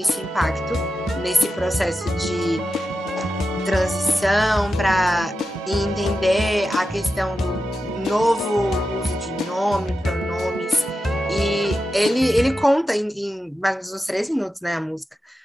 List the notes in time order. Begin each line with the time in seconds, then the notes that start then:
Already playing: E3 B3 D4 A4 E5 F#5
0.08 B4, snare, closed hi-hat
0.24 high conga, low conga
0.40 D2 E3 D4 F#4 A4 C#5 E5, kick, closed hi-hat, muted conga
0.73 E3 D4 F#4 A4 E5, kick, closed hi-hat, muted conga
1.07 B4, kick, closed hi-hat, muted conga, high conga
1.41 snare, closed hi-hat, muted conga, high conga
1.58 E2
1.74 G2, kick, closed hi-hat, muted conga, low conga
2.01 G#4
2.06 F#2 F#3 D4 E4 A4 C#5 F#5 C#6, kick, closed hi-hat
2.24 high conga
2.41 closed hi-hat, muted conga
2.57 C#5, high conga
2.73 snare, closed hi-hat, muted conga
2.90 high conga, low conga
3.05 F#3 D4 E4 A4 C#5, muted fingered electric bass stroke, closed hi-hat, muted conga
3.23 F#2, low conga
3.38 F#3 D4 E4 A4 D5, kick, closed hi-hat, muted conga
3.57 F#3, snare
3.73 F#2 D5, kick, closed hi-hat, high conga
3.90 F#2
4.06 snare, closed hi-hat, high conga
4.23 E2
4.39 A#1, open hi-hat, muted conga, low conga
4.56 kick
4.72 A1 A3 E4 G4 B4 C#5 G5, kick, closed hi-hat, tambourine, muted conga
4.89 high conga
5.06 closed hi-hat, tambourine, muted conga
5.22 high conga
5.39 snare, closed hi-hat, tambourine, muted conga
5.55 high conga, low conga
5.72 G1 A3 E4 G4 B4 C#5, kick, closed hi-hat, tambourine, muted conga
6.05 A3 E4 G4 B4 C#5, kick, closed hi-hat, tambourine
6.38 kick, closed hi-hat, tambourine, muted conga, high conga
6.72 snare, closed hi-hat, tambourine, high conga
6.90 A1
7.05 C2, kick, closed hi-hat, tambourine, muted conga, low conga
7.38 B1 B3 D#4 F#4 A4 B4 C#5 D#5 F#5, kick, closed hi-hat, muted conga
7.55 high conga
7.72 closed hi-hat, tambourine
7.89 high conga
8.04 snare, closed hi-hat, tambourine, muted conga
8.21 high conga, low conga
8.38 B3 F#4 A4 C#5 D#5, muted fingered electric bass stroke, closed hi-hat, muted conga
8.57 B1
8.71 B3 F#4 A4 C#5 D#5, kick, closed hi-hat, tambourine, muted conga
9.04 kick, closed hi-hat, tambourine, high conga
9.38 snare, closed hi-hat, tambourine, muted conga, high conga
9.71 F2, closed hi-hat, tambourine, muted conga, low conga
9.89 kick
10.04 E2 E3 B3 D4 F#4 A4 E5, kick, closed hi-hat, muted conga
10.21 high conga
10.38 closed hi-hat, tambourine, muted conga
10.55 high conga
10.71 B4, snare, closed hi-hat, tambourine
10.88 high conga, low conga
11.04 D2 E3 D4 F#4 A4 C#5 G5, kick, closed hi-hat, tambourine
11.37 E3 D4 F#4 G#4 E5, kick, closed hi-hat, tambourine, muted conga
11.46 A4
11.56 snare
11.64 A#4
11.71 B4, kick, closed hi-hat, tambourine, muted conga, high conga
12.04 snare, closed hi-hat, tambourine, high conga
12.21 E2 A4
12.37 G2 A4, kick, closed hi-hat, tambourine, muted conga, low conga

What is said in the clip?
esse impacto nesse processo de transição para entender a questão do novo uso de nome, pronomes. E ele, ele conta em, em mais uns três minutos, né, a música,